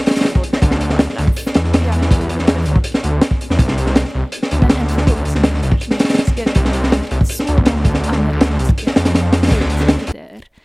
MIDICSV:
0, 0, Header, 1, 3, 480
1, 0, Start_track
1, 0, Tempo, 370370
1, 811, Time_signature, 4, 2, 24, 8
1, 13117, End_track
2, 0, Start_track
2, 0, Title_t, "Detuned saw bass"
2, 0, Program_c, 0, 39
2, 802, Note_on_c, 0, 38, 100
2, 1391, Note_off_c, 0, 38, 0
2, 1528, Note_on_c, 0, 38, 78
2, 1642, Note_off_c, 0, 38, 0
2, 2009, Note_on_c, 0, 40, 88
2, 3075, Note_off_c, 0, 40, 0
2, 3091, Note_on_c, 0, 40, 97
2, 3431, Note_off_c, 0, 40, 0
2, 3449, Note_on_c, 0, 38, 77
2, 3562, Note_off_c, 0, 38, 0
2, 3930, Note_on_c, 0, 38, 84
2, 4147, Note_off_c, 0, 38, 0
2, 4531, Note_on_c, 0, 40, 95
2, 4637, Note_off_c, 0, 40, 0
2, 4648, Note_on_c, 0, 36, 101
2, 5234, Note_off_c, 0, 36, 0
2, 5368, Note_on_c, 0, 36, 82
2, 5482, Note_off_c, 0, 36, 0
2, 5848, Note_on_c, 0, 38, 91
2, 6914, Note_off_c, 0, 38, 0
2, 6931, Note_on_c, 0, 38, 99
2, 7271, Note_off_c, 0, 38, 0
2, 7290, Note_on_c, 0, 36, 77
2, 7403, Note_off_c, 0, 36, 0
2, 8495, Note_on_c, 0, 36, 104
2, 9078, Note_off_c, 0, 36, 0
2, 9209, Note_on_c, 0, 36, 82
2, 9322, Note_off_c, 0, 36, 0
2, 9692, Note_on_c, 0, 38, 90
2, 10756, Note_off_c, 0, 38, 0
2, 10776, Note_on_c, 0, 38, 100
2, 11113, Note_off_c, 0, 38, 0
2, 11130, Note_on_c, 0, 36, 77
2, 11242, Note_off_c, 0, 36, 0
2, 11610, Note_on_c, 0, 41, 93
2, 12312, Note_off_c, 0, 41, 0
2, 12327, Note_on_c, 0, 38, 108
2, 12913, Note_off_c, 0, 38, 0
2, 13050, Note_on_c, 0, 38, 79
2, 13117, Note_off_c, 0, 38, 0
2, 13117, End_track
3, 0, Start_track
3, 0, Title_t, "Drums"
3, 80, Note_on_c, 9, 42, 72
3, 90, Note_on_c, 9, 38, 81
3, 137, Note_off_c, 9, 38, 0
3, 137, Note_on_c, 9, 38, 91
3, 145, Note_off_c, 9, 42, 0
3, 145, Note_on_c, 9, 42, 66
3, 203, Note_off_c, 9, 42, 0
3, 203, Note_on_c, 9, 42, 69
3, 212, Note_off_c, 9, 38, 0
3, 212, Note_on_c, 9, 38, 90
3, 262, Note_off_c, 9, 42, 0
3, 262, Note_on_c, 9, 42, 74
3, 269, Note_off_c, 9, 38, 0
3, 269, Note_on_c, 9, 38, 96
3, 319, Note_off_c, 9, 38, 0
3, 319, Note_on_c, 9, 38, 118
3, 336, Note_off_c, 9, 42, 0
3, 336, Note_on_c, 9, 42, 86
3, 449, Note_off_c, 9, 38, 0
3, 456, Note_on_c, 9, 36, 87
3, 465, Note_off_c, 9, 42, 0
3, 564, Note_on_c, 9, 42, 65
3, 585, Note_off_c, 9, 36, 0
3, 685, Note_on_c, 9, 38, 58
3, 693, Note_off_c, 9, 42, 0
3, 802, Note_on_c, 9, 36, 121
3, 807, Note_on_c, 9, 42, 90
3, 815, Note_off_c, 9, 38, 0
3, 918, Note_on_c, 9, 38, 65
3, 932, Note_off_c, 9, 36, 0
3, 937, Note_off_c, 9, 42, 0
3, 1046, Note_on_c, 9, 42, 74
3, 1048, Note_off_c, 9, 38, 0
3, 1164, Note_on_c, 9, 38, 40
3, 1175, Note_off_c, 9, 42, 0
3, 1283, Note_off_c, 9, 38, 0
3, 1283, Note_on_c, 9, 38, 127
3, 1291, Note_on_c, 9, 42, 88
3, 1413, Note_off_c, 9, 38, 0
3, 1418, Note_on_c, 9, 38, 56
3, 1421, Note_off_c, 9, 42, 0
3, 1533, Note_on_c, 9, 42, 72
3, 1547, Note_off_c, 9, 38, 0
3, 1650, Note_on_c, 9, 36, 88
3, 1662, Note_off_c, 9, 42, 0
3, 1768, Note_on_c, 9, 42, 95
3, 1779, Note_off_c, 9, 36, 0
3, 1895, Note_on_c, 9, 38, 42
3, 1898, Note_off_c, 9, 42, 0
3, 2000, Note_on_c, 9, 42, 84
3, 2011, Note_off_c, 9, 38, 0
3, 2011, Note_on_c, 9, 38, 104
3, 2126, Note_off_c, 9, 38, 0
3, 2126, Note_on_c, 9, 38, 52
3, 2129, Note_off_c, 9, 42, 0
3, 2248, Note_on_c, 9, 42, 93
3, 2255, Note_off_c, 9, 38, 0
3, 2255, Note_on_c, 9, 38, 113
3, 2372, Note_off_c, 9, 38, 0
3, 2372, Note_on_c, 9, 38, 42
3, 2378, Note_off_c, 9, 42, 0
3, 2489, Note_on_c, 9, 42, 65
3, 2501, Note_off_c, 9, 38, 0
3, 2614, Note_on_c, 9, 38, 44
3, 2619, Note_off_c, 9, 42, 0
3, 2731, Note_on_c, 9, 36, 118
3, 2739, Note_on_c, 9, 42, 88
3, 2743, Note_off_c, 9, 38, 0
3, 2860, Note_off_c, 9, 36, 0
3, 2862, Note_off_c, 9, 42, 0
3, 2862, Note_on_c, 9, 42, 41
3, 2974, Note_off_c, 9, 42, 0
3, 2974, Note_on_c, 9, 42, 73
3, 3095, Note_on_c, 9, 38, 36
3, 3104, Note_off_c, 9, 42, 0
3, 3207, Note_on_c, 9, 42, 89
3, 3212, Note_off_c, 9, 38, 0
3, 3212, Note_on_c, 9, 38, 127
3, 3327, Note_off_c, 9, 38, 0
3, 3327, Note_on_c, 9, 38, 50
3, 3336, Note_off_c, 9, 42, 0
3, 3442, Note_on_c, 9, 42, 65
3, 3457, Note_off_c, 9, 38, 0
3, 3571, Note_on_c, 9, 36, 95
3, 3572, Note_off_c, 9, 42, 0
3, 3679, Note_on_c, 9, 42, 98
3, 3701, Note_off_c, 9, 36, 0
3, 3809, Note_off_c, 9, 42, 0
3, 3811, Note_on_c, 9, 38, 58
3, 3936, Note_on_c, 9, 42, 64
3, 3941, Note_off_c, 9, 38, 0
3, 4066, Note_off_c, 9, 42, 0
3, 4165, Note_on_c, 9, 38, 120
3, 4166, Note_on_c, 9, 42, 96
3, 4285, Note_on_c, 9, 36, 94
3, 4294, Note_off_c, 9, 38, 0
3, 4295, Note_off_c, 9, 42, 0
3, 4415, Note_off_c, 9, 36, 0
3, 4418, Note_on_c, 9, 42, 69
3, 4543, Note_on_c, 9, 38, 52
3, 4548, Note_off_c, 9, 42, 0
3, 4649, Note_on_c, 9, 36, 125
3, 4650, Note_on_c, 9, 42, 92
3, 4673, Note_off_c, 9, 38, 0
3, 4768, Note_on_c, 9, 38, 56
3, 4779, Note_off_c, 9, 36, 0
3, 4779, Note_off_c, 9, 42, 0
3, 4896, Note_on_c, 9, 42, 69
3, 4898, Note_off_c, 9, 38, 0
3, 5009, Note_on_c, 9, 38, 37
3, 5026, Note_off_c, 9, 42, 0
3, 5127, Note_on_c, 9, 42, 90
3, 5129, Note_off_c, 9, 38, 0
3, 5129, Note_on_c, 9, 38, 112
3, 5243, Note_off_c, 9, 38, 0
3, 5243, Note_on_c, 9, 38, 49
3, 5256, Note_off_c, 9, 42, 0
3, 5373, Note_off_c, 9, 38, 0
3, 5599, Note_on_c, 9, 42, 81
3, 5729, Note_off_c, 9, 42, 0
3, 5735, Note_on_c, 9, 38, 42
3, 5847, Note_on_c, 9, 42, 72
3, 5864, Note_off_c, 9, 38, 0
3, 5977, Note_off_c, 9, 42, 0
3, 5986, Note_on_c, 9, 36, 91
3, 6084, Note_on_c, 9, 38, 121
3, 6084, Note_on_c, 9, 42, 90
3, 6116, Note_off_c, 9, 36, 0
3, 6207, Note_off_c, 9, 38, 0
3, 6207, Note_on_c, 9, 38, 42
3, 6214, Note_off_c, 9, 42, 0
3, 6330, Note_on_c, 9, 42, 67
3, 6337, Note_off_c, 9, 38, 0
3, 6446, Note_on_c, 9, 38, 45
3, 6460, Note_off_c, 9, 42, 0
3, 6570, Note_on_c, 9, 36, 127
3, 6576, Note_off_c, 9, 38, 0
3, 6576, Note_on_c, 9, 42, 104
3, 6689, Note_off_c, 9, 42, 0
3, 6689, Note_on_c, 9, 42, 43
3, 6700, Note_off_c, 9, 36, 0
3, 6805, Note_off_c, 9, 42, 0
3, 6805, Note_on_c, 9, 42, 63
3, 6932, Note_on_c, 9, 38, 35
3, 6935, Note_off_c, 9, 42, 0
3, 7044, Note_off_c, 9, 38, 0
3, 7044, Note_on_c, 9, 38, 121
3, 7047, Note_on_c, 9, 42, 81
3, 7173, Note_off_c, 9, 38, 0
3, 7176, Note_off_c, 9, 42, 0
3, 7179, Note_on_c, 9, 38, 53
3, 7294, Note_on_c, 9, 42, 68
3, 7309, Note_off_c, 9, 38, 0
3, 7408, Note_on_c, 9, 36, 93
3, 7423, Note_off_c, 9, 42, 0
3, 7531, Note_on_c, 9, 42, 88
3, 7538, Note_off_c, 9, 36, 0
3, 7654, Note_on_c, 9, 38, 54
3, 7661, Note_off_c, 9, 42, 0
3, 7768, Note_on_c, 9, 42, 68
3, 7775, Note_off_c, 9, 38, 0
3, 7775, Note_on_c, 9, 38, 80
3, 7830, Note_off_c, 9, 38, 0
3, 7830, Note_on_c, 9, 38, 90
3, 7840, Note_off_c, 9, 42, 0
3, 7840, Note_on_c, 9, 42, 72
3, 7899, Note_off_c, 9, 38, 0
3, 7899, Note_on_c, 9, 38, 84
3, 7900, Note_off_c, 9, 42, 0
3, 7900, Note_on_c, 9, 42, 70
3, 7959, Note_off_c, 9, 42, 0
3, 7959, Note_on_c, 9, 42, 73
3, 7961, Note_off_c, 9, 38, 0
3, 7961, Note_on_c, 9, 38, 90
3, 8008, Note_off_c, 9, 42, 0
3, 8008, Note_on_c, 9, 42, 91
3, 8014, Note_off_c, 9, 38, 0
3, 8014, Note_on_c, 9, 38, 120
3, 8130, Note_on_c, 9, 36, 89
3, 8138, Note_off_c, 9, 42, 0
3, 8143, Note_off_c, 9, 38, 0
3, 8254, Note_on_c, 9, 42, 65
3, 8259, Note_off_c, 9, 36, 0
3, 8372, Note_on_c, 9, 38, 58
3, 8384, Note_off_c, 9, 42, 0
3, 8485, Note_on_c, 9, 42, 88
3, 8496, Note_on_c, 9, 36, 107
3, 8502, Note_off_c, 9, 38, 0
3, 8615, Note_off_c, 9, 42, 0
3, 8617, Note_on_c, 9, 38, 56
3, 8625, Note_off_c, 9, 36, 0
3, 8723, Note_on_c, 9, 42, 77
3, 8746, Note_off_c, 9, 38, 0
3, 8853, Note_off_c, 9, 42, 0
3, 8856, Note_on_c, 9, 38, 41
3, 8970, Note_off_c, 9, 38, 0
3, 8970, Note_on_c, 9, 38, 127
3, 8975, Note_on_c, 9, 42, 91
3, 9095, Note_off_c, 9, 38, 0
3, 9095, Note_on_c, 9, 38, 59
3, 9104, Note_off_c, 9, 42, 0
3, 9212, Note_on_c, 9, 42, 72
3, 9225, Note_off_c, 9, 38, 0
3, 9341, Note_off_c, 9, 42, 0
3, 9341, Note_on_c, 9, 36, 96
3, 9451, Note_on_c, 9, 42, 88
3, 9471, Note_off_c, 9, 36, 0
3, 9580, Note_on_c, 9, 38, 44
3, 9581, Note_off_c, 9, 42, 0
3, 9683, Note_on_c, 9, 42, 66
3, 9709, Note_off_c, 9, 38, 0
3, 9813, Note_off_c, 9, 42, 0
3, 9820, Note_on_c, 9, 36, 93
3, 9922, Note_on_c, 9, 42, 98
3, 9933, Note_on_c, 9, 38, 127
3, 9950, Note_off_c, 9, 36, 0
3, 10052, Note_off_c, 9, 42, 0
3, 10060, Note_off_c, 9, 38, 0
3, 10060, Note_on_c, 9, 38, 36
3, 10170, Note_on_c, 9, 42, 73
3, 10171, Note_on_c, 9, 36, 101
3, 10189, Note_off_c, 9, 38, 0
3, 10292, Note_on_c, 9, 38, 56
3, 10299, Note_off_c, 9, 42, 0
3, 10301, Note_off_c, 9, 36, 0
3, 10415, Note_on_c, 9, 42, 69
3, 10421, Note_off_c, 9, 38, 0
3, 10524, Note_on_c, 9, 38, 38
3, 10545, Note_off_c, 9, 42, 0
3, 10654, Note_off_c, 9, 38, 0
3, 10894, Note_on_c, 9, 42, 83
3, 10901, Note_on_c, 9, 38, 125
3, 11016, Note_off_c, 9, 38, 0
3, 11016, Note_on_c, 9, 38, 49
3, 11023, Note_off_c, 9, 42, 0
3, 11135, Note_on_c, 9, 42, 69
3, 11146, Note_off_c, 9, 38, 0
3, 11261, Note_on_c, 9, 36, 93
3, 11265, Note_off_c, 9, 42, 0
3, 11375, Note_on_c, 9, 42, 89
3, 11390, Note_off_c, 9, 36, 0
3, 11492, Note_on_c, 9, 38, 56
3, 11504, Note_off_c, 9, 42, 0
3, 11611, Note_off_c, 9, 38, 0
3, 11611, Note_on_c, 9, 38, 102
3, 11619, Note_on_c, 9, 42, 78
3, 11730, Note_off_c, 9, 38, 0
3, 11730, Note_on_c, 9, 38, 108
3, 11732, Note_off_c, 9, 42, 0
3, 11732, Note_on_c, 9, 42, 80
3, 11852, Note_off_c, 9, 38, 0
3, 11852, Note_on_c, 9, 38, 106
3, 11862, Note_off_c, 9, 42, 0
3, 11865, Note_on_c, 9, 42, 90
3, 11982, Note_off_c, 9, 38, 0
3, 11982, Note_on_c, 9, 38, 34
3, 11994, Note_off_c, 9, 42, 0
3, 12085, Note_off_c, 9, 38, 0
3, 12085, Note_on_c, 9, 38, 104
3, 12088, Note_on_c, 9, 42, 78
3, 12215, Note_off_c, 9, 38, 0
3, 12217, Note_off_c, 9, 42, 0
3, 12219, Note_on_c, 9, 38, 95
3, 12221, Note_on_c, 9, 42, 74
3, 12275, Note_off_c, 9, 42, 0
3, 12275, Note_on_c, 9, 42, 71
3, 12283, Note_off_c, 9, 38, 0
3, 12283, Note_on_c, 9, 38, 101
3, 12323, Note_off_c, 9, 42, 0
3, 12323, Note_on_c, 9, 42, 98
3, 12328, Note_on_c, 9, 36, 106
3, 12335, Note_on_c, 9, 49, 86
3, 12412, Note_off_c, 9, 38, 0
3, 12450, Note_on_c, 9, 38, 61
3, 12452, Note_off_c, 9, 42, 0
3, 12458, Note_off_c, 9, 36, 0
3, 12465, Note_off_c, 9, 49, 0
3, 12569, Note_on_c, 9, 42, 65
3, 12580, Note_off_c, 9, 38, 0
3, 12698, Note_off_c, 9, 42, 0
3, 12703, Note_on_c, 9, 38, 39
3, 12810, Note_off_c, 9, 38, 0
3, 12810, Note_on_c, 9, 38, 117
3, 12811, Note_on_c, 9, 42, 86
3, 12933, Note_off_c, 9, 38, 0
3, 12933, Note_on_c, 9, 38, 56
3, 12941, Note_off_c, 9, 42, 0
3, 13049, Note_on_c, 9, 42, 72
3, 13063, Note_off_c, 9, 38, 0
3, 13117, Note_off_c, 9, 42, 0
3, 13117, End_track
0, 0, End_of_file